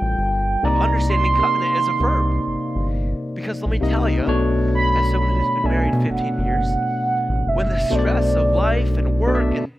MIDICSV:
0, 0, Header, 1, 4, 480
1, 0, Start_track
1, 0, Tempo, 909091
1, 329, Time_signature, 4, 2, 24, 8
1, 5098, End_track
2, 0, Start_track
2, 0, Title_t, "Soft synth lead"
2, 0, Program_c, 0, 80
2, 0, Note_on_c, 0, 79, 99
2, 340, Note_on_c, 0, 82, 111
2, 348, Note_off_c, 0, 79, 0
2, 575, Note_off_c, 0, 82, 0
2, 580, Note_on_c, 0, 84, 112
2, 1514, Note_off_c, 0, 84, 0
2, 2507, Note_on_c, 0, 83, 115
2, 2986, Note_on_c, 0, 80, 91
2, 2994, Note_off_c, 0, 83, 0
2, 3218, Note_off_c, 0, 80, 0
2, 3225, Note_on_c, 0, 78, 106
2, 3951, Note_on_c, 0, 76, 90
2, 3959, Note_off_c, 0, 78, 0
2, 4196, Note_on_c, 0, 74, 84
2, 4204, Note_off_c, 0, 76, 0
2, 4902, Note_off_c, 0, 74, 0
2, 5098, End_track
3, 0, Start_track
3, 0, Title_t, "Tine electric piano"
3, 0, Program_c, 1, 4
3, 0, Control_c, 1, 64, 127
3, 0, Note_on_c, 1, 55, 65
3, 0, Note_on_c, 1, 65, 58
3, 0, Note_on_c, 1, 69, 53
3, 0, Note_on_c, 1, 72, 69
3, 331, Note_on_c, 1, 48, 80
3, 334, Note_on_c, 1, 58, 74
3, 337, Control_c, 1, 64, 0
3, 337, Note_on_c, 1, 63, 77
3, 338, Note_off_c, 1, 65, 0
3, 341, Note_off_c, 1, 69, 0
3, 341, Note_off_c, 1, 72, 0
3, 342, Note_off_c, 1, 55, 0
3, 342, Note_on_c, 1, 74, 98
3, 420, Control_c, 1, 64, 127
3, 618, Note_off_c, 1, 48, 0
3, 620, Note_off_c, 1, 58, 0
3, 622, Note_off_c, 1, 63, 0
3, 624, Note_off_c, 1, 74, 0
3, 726, Note_on_c, 1, 48, 64
3, 731, Note_on_c, 1, 58, 60
3, 735, Note_on_c, 1, 63, 58
3, 736, Note_on_c, 1, 77, 73
3, 992, Note_off_c, 1, 48, 0
3, 994, Note_off_c, 1, 58, 0
3, 996, Note_off_c, 1, 63, 0
3, 997, Note_off_c, 1, 77, 0
3, 1053, Note_on_c, 1, 48, 61
3, 1058, Note_on_c, 1, 58, 54
3, 1060, Note_on_c, 1, 63, 55
3, 1063, Note_on_c, 1, 72, 54
3, 1099, Note_on_c, 1, 74, 63
3, 1100, Note_off_c, 1, 72, 0
3, 1798, Note_off_c, 1, 48, 0
3, 1801, Note_off_c, 1, 58, 0
3, 1801, Note_off_c, 1, 63, 0
3, 1821, Note_off_c, 1, 74, 0
3, 2011, Note_on_c, 1, 48, 83
3, 2016, Note_on_c, 1, 58, 68
3, 2020, Note_on_c, 1, 63, 71
3, 2023, Note_on_c, 1, 75, 86
3, 2211, Note_off_c, 1, 48, 0
3, 2213, Note_off_c, 1, 58, 0
3, 2215, Note_off_c, 1, 63, 0
3, 2216, Note_off_c, 1, 75, 0
3, 2253, Note_on_c, 1, 47, 109
3, 2255, Control_c, 1, 64, 0
3, 2256, Note_on_c, 1, 57, 99
3, 2260, Note_on_c, 1, 62, 98
3, 2264, Note_on_c, 1, 73, 117
3, 2349, Control_c, 1, 64, 127
3, 2828, Note_off_c, 1, 47, 0
3, 2829, Note_off_c, 1, 57, 0
3, 2831, Note_off_c, 1, 62, 0
3, 2834, Note_off_c, 1, 73, 0
3, 2976, Note_on_c, 1, 47, 69
3, 2976, Note_on_c, 1, 57, 59
3, 2980, Note_on_c, 1, 62, 60
3, 2986, Note_on_c, 1, 76, 79
3, 3719, Note_off_c, 1, 47, 0
3, 3720, Note_off_c, 1, 57, 0
3, 3722, Note_off_c, 1, 62, 0
3, 3725, Note_off_c, 1, 76, 0
3, 4171, Note_on_c, 1, 47, 90
3, 4175, Note_on_c, 1, 57, 88
3, 4179, Note_on_c, 1, 62, 81
3, 4182, Note_on_c, 1, 72, 76
3, 4217, Note_on_c, 1, 74, 98
3, 4220, Note_off_c, 1, 72, 0
3, 4747, Note_off_c, 1, 47, 0
3, 4749, Note_off_c, 1, 57, 0
3, 4751, Note_off_c, 1, 62, 0
3, 4770, Note_off_c, 1, 74, 0
3, 4891, Note_on_c, 1, 47, 89
3, 4894, Note_on_c, 1, 57, 74
3, 4897, Note_on_c, 1, 62, 76
3, 4901, Note_on_c, 1, 74, 72
3, 4936, Note_on_c, 1, 76, 90
3, 4939, Note_off_c, 1, 74, 0
3, 5098, Note_off_c, 1, 47, 0
3, 5098, Note_off_c, 1, 57, 0
3, 5098, Note_off_c, 1, 62, 0
3, 5098, Note_off_c, 1, 76, 0
3, 5098, End_track
4, 0, Start_track
4, 0, Title_t, "Analog synth bass"
4, 0, Program_c, 2, 38
4, 8, Note_on_c, 2, 33, 81
4, 81, Note_off_c, 2, 33, 0
4, 94, Note_on_c, 2, 31, 76
4, 301, Note_off_c, 2, 31, 0
4, 334, Note_on_c, 2, 36, 106
4, 751, Note_off_c, 2, 36, 0
4, 1057, Note_on_c, 2, 36, 82
4, 1263, Note_off_c, 2, 36, 0
4, 1303, Note_on_c, 2, 31, 46
4, 1361, Note_off_c, 2, 31, 0
4, 1454, Note_on_c, 2, 31, 83
4, 1659, Note_off_c, 2, 31, 0
4, 1930, Note_on_c, 2, 34, 77
4, 2003, Note_off_c, 2, 34, 0
4, 2017, Note_on_c, 2, 36, 78
4, 2223, Note_off_c, 2, 36, 0
4, 2257, Note_on_c, 2, 35, 105
4, 2865, Note_off_c, 2, 35, 0
4, 2978, Note_on_c, 2, 35, 78
4, 3108, Note_off_c, 2, 35, 0
4, 3130, Note_on_c, 2, 47, 91
4, 3202, Note_off_c, 2, 47, 0
4, 3220, Note_on_c, 2, 30, 49
4, 3278, Note_off_c, 2, 30, 0
4, 3369, Note_on_c, 2, 30, 85
4, 3576, Note_off_c, 2, 30, 0
4, 3850, Note_on_c, 2, 33, 95
4, 3923, Note_off_c, 2, 33, 0
4, 3940, Note_on_c, 2, 30, 76
4, 4145, Note_off_c, 2, 30, 0
4, 4183, Note_on_c, 2, 35, 105
4, 5028, Note_off_c, 2, 35, 0
4, 5098, End_track
0, 0, End_of_file